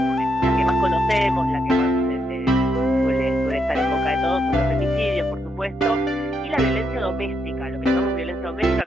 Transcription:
Already playing: synth keys C2 C3 C4 G4 B4 E5, ocarina G5
0.18 ocarina A5
0.42 synth keys C2 C3 C4 F4 A4 E5
1.70 synth keys C4 F4 A4 E5
2.47 synth keys C2 C3 C4 G4 E5 B5
2.75 ocarina C5
3.51 ocarina E5
3.75 synth keys C4 G4 B4 E5, ocarina G5
4.52 synth keys C2 C3 D4 G4 B4 F5, ocarina E5
4.79 ocarina D5
5.81 synth keys D4 G4 B4 F5
6.07 synth keys D5
6.33 synth keys G5
6.58 synth keys C2 C3 C4 G4 B4 E5
7.85 synth keys C4 G4 B4 D5
8.62 synth keys C2 C3 C4 F4 A4 E5

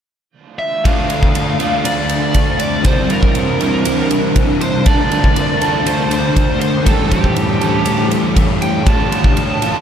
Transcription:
0.59 lead electric guitar E5
0.85 ambient pad D2 D3 D4 C5, overdriven electric guitar D3 A3 D4 F4, distorted electric guitar D3 A3 D4, lead electric guitar F5, kick, ride
1.10 ride
1.23 kick
1.35 distorted electric guitar D3 A3 D4, ride
1.59 overdriven electric guitar D3 A3 D4 F4, ride
1.84 distorted electric guitar D3 A3 D4, lead electric guitar D5, ride
2.09 ride
2.34 distorted electric guitar D3 A3 D4, kick, ride
2.59 lead electric guitar D5, ride
2.84 ambient pad C2 C3 A#4, distorted electric guitar C3 G3 C4, overdriven electric guitar C3 E3 G3 C4 E4 A#4, lead electric guitar C5, kick, ride
3.10 lead electric guitar A#4, ride
3.23 kick
3.35 distorted electric guitar C3 G3 C4, ride
3.60 overdriven electric guitar C3 E3 G3 C4 E4 A#4, ride
3.84 distorted electric guitar C3 G3 C4, ride
4.11 ride
4.36 distorted electric guitar C3 G3 C4, kick, ride
4.61 lead electric guitar C5, ride
4.86 ambient pad D2 D3 C5, distorted electric guitar D3 A3 D4, overdriven electric guitar D3 A3 D4 F4, lead electric guitar D5, kick, ride
4.90 overdriven electric guitar A4
5.12 ride
5.24 kick
5.36 distorted electric guitar D3 A3 D4, ride
5.61 overdriven electric guitar D3 A3 D4 F4 A4, ride
5.85 distorted electric guitar D3 A3 D4, lead electric guitar C5, ride
6.11 ride
6.36 distorted electric guitar D3 A3 D4, kick, ride
6.61 lead electric guitar C5, ride
6.84 distorted electric guitar A2 E3 A3, ambient pad A2 E3 G4 C#5, overdriven electric guitar A2 E3 G3 C#4, lead electric guitar A4, kick, ride
6.89 overdriven electric guitar G4 A4
7.11 lead electric guitar G4, kick, ride
7.24 kick
7.35 distorted electric guitar A2 E3 A3, ride
7.61 overdriven electric guitar A2 E3 G3 C#4 G4 A4, ride
7.86 distorted electric guitar A2 E3 A3, ride
8.11 ride
8.36 distorted electric guitar A2 E3 A3, kick, ride
8.62 lead electric guitar G5, ride
8.86 ambient pad D2 D3 D4 C5, overdriven electric guitar D3 A3 D4 F4 A4, distorted electric guitar D3 A3 D4, lead electric guitar A5, kick, ride
9.12 ride
9.24 kick
9.37 distorted electric guitar D3 A3 D4, ride
9.62 overdriven electric guitar D3 A3 D4 F4 A4, ride

